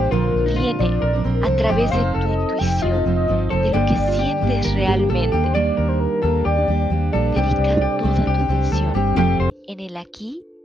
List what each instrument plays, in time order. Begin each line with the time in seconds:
Already playing: steel-string acoustic guitar G3 A#3 D4 G4, clean electric guitar G4, soft synth lead C5
0.11 fingered electric bass A#1, steel-string acoustic guitar A#2 D3 F3 C4 D4 A#4, clean electric guitar F4, soft synth lead A#4
0.34 fingered electric bass A#1
0.46 clean electric guitar D#4
0.56 clean electric guitar F4
0.79 fingered electric bass A#1, steel-string acoustic guitar F3 C4 D4 A#4, soft synth lead D5
1.02 fingered electric bass A#1, clean electric guitar A#4
1.13 steel-string acoustic guitar F3 C4 D4 A#4
1.24 fingered electric bass A#1, steel-string acoustic guitar F3 C4 D4 A#4, soft synth lead A#4
1.35 soft synth lead A#4
1.46 fingered electric bass C2, steel-string acoustic guitar F3 C4 D4 A#4, clean electric guitar A4, soft synth lead C5
1.69 fingered electric bass G1, steel-string acoustic guitar F3 C4 D4 A#4, clean electric guitar G4
1.79 soft synth lead D#5
1.90 fingered electric bass F1, steel-string acoustic guitar F3 C4 D#4, clean electric guitar C5, soft synth lead F5
1.94 steel-string acoustic guitar A4
2.15 fingered electric bass F1, clean electric guitar A4
2.25 soft synth lead D#5
2.37 soft synth lead D#5
2.59 fingered electric bass F1, steel-string acoustic guitar F3 C4 D#4 A4, clean electric guitar G4, soft synth lead G5
2.82 fingered electric bass F1, clean electric guitar F4, soft synth lead D#5
2.93 steel-string acoustic guitar C4 D#4 A4
3.05 fingered electric bass F1, steel-string acoustic guitar F3 C4 D#4 A4
3.16 soft synth lead D#5
3.28 fingered electric bass G1, steel-string acoustic guitar F3 C4 D#4 A4
3.50 fingered electric bass F1, steel-string acoustic guitar F3 C4 D#4 A4, clean electric guitar A4, soft synth lead C5
3.72 fingered electric bass G1, steel-string acoustic guitar G2 D3 G3 A#3 D4 G4, clean electric guitar G4, soft synth lead D5
3.97 fingered electric bass G1
4.07 clean electric guitar F4
4.19 clean electric guitar G4
4.41 fingered electric bass G1, steel-string acoustic guitar G3 A#3 D4 G4
4.65 fingered electric bass G1, clean electric guitar A#4
4.75 steel-string acoustic guitar G3 A#3 D4 G4
4.86 fingered electric bass G1, steel-string acoustic guitar G3 A#3 D4 G4, soft synth lead G4
4.99 soft synth lead G4
5.09 fingered electric bass A#1, steel-string acoustic guitar G3 A#3 D4 G4, soft synth lead A4, clean electric guitar A4
5.31 fingered electric bass D#2, steel-string acoustic guitar G3 A#3 D4 G4, clean electric guitar G4
5.44 soft synth lead C5
5.54 steel-string acoustic guitar D#3 G3 A#3 D4 G4, soft synth lead D5, clean electric guitar D5
5.77 fingered electric bass D#2, clean electric guitar A#4
5.88 soft synth lead C5
6.00 soft synth lead A#4
6.22 fingered electric bass D#2, steel-string acoustic guitar G3 A#3 D4 G4, clean electric guitar A4
6.45 fingered electric bass D#2, clean electric guitar G4, soft synth lead D5
6.57 steel-string acoustic guitar A#3 D4 G4
6.68 fingered electric bass D#2, steel-string acoustic guitar G3 A#3 D4 G4
6.90 fingered electric bass D#2, steel-string acoustic guitar G3 A#3 D4 G4
7.12 fingered electric bass A#1, steel-string acoustic guitar G3 A#3 D4 G4, clean electric guitar A4, soft synth lead D5
7.36 fingered electric bass C2, steel-string acoustic guitar C3 G3 C4 D4 G4, clean electric guitar G4
7.58 fingered electric bass C2
7.71 clean electric guitar F4
7.82 clean electric guitar G4
8.03 fingered electric bass C2, steel-string acoustic guitar G3 C4 D4 G4
8.27 fingered electric bass C2, clean electric guitar G4
8.38 steel-string acoustic guitar C4 D4 G4
8.48 fingered electric bass C2, steel-string acoustic guitar G3 C4 D4 G4
8.72 fingered electric bass D2, steel-string acoustic guitar G3 C4 D4 G4, clean electric guitar A4
8.94 fingered electric bass G1, steel-string acoustic guitar G3 C4 D4 G4, clean electric guitar G4
9.15 fingered electric bass F1, steel-string acoustic guitar F3 A3 C4 F4 G4, reed electric piano C4 F4 G4 A4, clean electric guitar G4
9.39 fingered electric bass F1, clean electric guitar C5